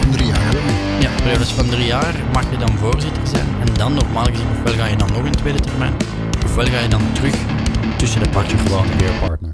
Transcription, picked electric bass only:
\new Staff \with { instrumentName = "Picked electric bass" } { \clef bass \time 4/4 \key a \phrygian \tempo 4 = 180 d,,8 d,,8 d,,8 g,,4. d,,8 c,8 | d,,4 d,,4 d,,8 d,,8 a,,8 d,,8 | d,,4 d,,4 d,,8 g,,8 a,,8 e,,8 | d,,4 d,,4 d,,8 d,,8 a,,8 d,,8 |
d,,4 d,,4 a,,8 a,,8 a,,8 a,,8 | d,,4 d,,4 d,,8 d,,8 a,,8 d,,8 | d,,4 d,,4 d,,8 d,,8 a,,8 a,,8 | }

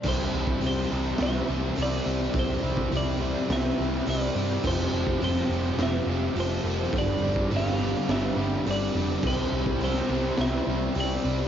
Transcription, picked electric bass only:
\new Staff \with { instrumentName = "Picked electric bass" } { \clef bass \time 4/4 \key c \major \tempo 4 = 105 c,8 c,8 c,8 c,8 c,8 c,8 c,8 c,8 | c,8 c,8 c,4 c,8 c,8 c,8 g,8 | f,,8 f,,8 f,,8 f,,8 f,,8 f,,8 f,,8 f,,8 | g,,8 g,,8 g,,4 g,,8 g,,8 g,,8 f,,8 |
c,8 c,8 c,8 c,8 c,8 c,8 c,8 c,8 | }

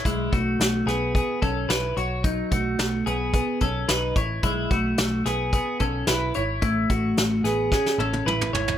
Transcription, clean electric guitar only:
\new Staff \with { instrumentName = "Clean electric guitar" } { \time 4/4 \key e \major \tempo 4 = 110 <gis e'>8 <a fis'>4 <b gis'>8 <b gis'>8 <cis' a'>8 <e' b'>8 <fis' cis''>8 | <fis dis'>8 <a fis'>4 <b gis'>8 <b gis'>8 <cis' a'>8 <dis' b'>8 <e' cis''>8 | <gis e'>8 <a fis'>4 <b gis'>8 <b gis'>8 <cis' a'>8 <e' b'>8 <e' cis''>8 | <a e'>8 <a fis'>4 <b gis'>8 <cis' gis'>8 <cis' a'>8 <e' b'>8 <e' cis''>8 | }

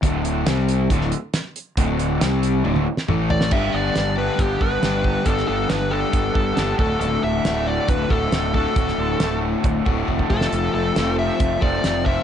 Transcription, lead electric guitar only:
\new Staff \with { instrumentName = "Lead electric guitar" } { \time 4/4 \key g \major \tempo 4 = 137 r1 | r2. r8 d''8 | e''8 d''4 b'8 g'8 b'4. | a'8 a'8 b'8 a'2 a'8 |
a'8 e''4 d''8 b'8 a'4 a'8~ | a'4. r2 a'8~ | a'8 a'4 e''4 d''4 e''8 | }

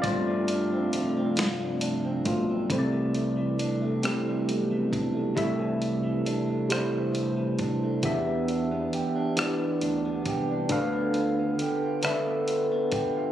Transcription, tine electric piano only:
\new Staff \with { instrumentName = "Tine electric piano" } { \time 6/8 \key c \major \tempo 4. = 45 << { d''2 r4 | <c g a e' c'' d''>4 r8 <g a c' e' g'>4 r8 | <c g a e' e''>4 r8 <c g a d' e' c''>4 r8 | <e b d' g' e''>4 r8 <e b d' g' d''>4 r8 |
<d d' a' b' f''>4 r8 <d d' a' b' e''>4 r8 | } \\ { <a c' f'>4. r4 <a c' f'>8 | r2. | r2. | r2. |
r2. | } >> }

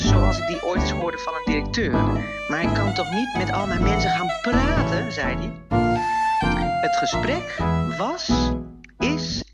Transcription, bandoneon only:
\new Staff \with { instrumentName = "Bandoneon" } { \time 4/4 \key e \dorian \tempo 4 = 128 <b d' g'>8 r4 <b d' g'>8 r4 <b d' g'>8 r8 | <d' e' gis'>8 r4 <d' e' gis'>8 r4 <d' e' gis'>8 r8 | <d' e' a'>8 r4 <d' e' a'>8 <cis' e' a'>8 r8 <cis' e' a'>8 r8 | <d' f' bes'>8 r4 <d' f' bes'>8 r4 <d' f' bes'>8 r8 |
<b e' gis'>8 r4 <b e' gis'>8 r4 <b e' gis'>8 r8 | }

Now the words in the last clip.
zoals ik die ooit eens hoorde van een directeur. Maar ik kan toch niet met al mijn mensen gaan praten, zei hij. Het gesprek was, is